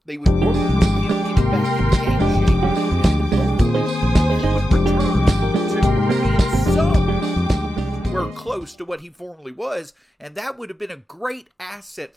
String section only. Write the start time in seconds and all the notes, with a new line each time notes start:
0.26 G#3 G5 D6
1.36 A#4 C6
2.19 G#3 D6
3.60 C5 G#5 D#6
4.73 G#3 G5 D6
5.83 A#4 C6
6.67 G#3 G5 D6
8.06 D#5 C6
8.60 G4 F5 D6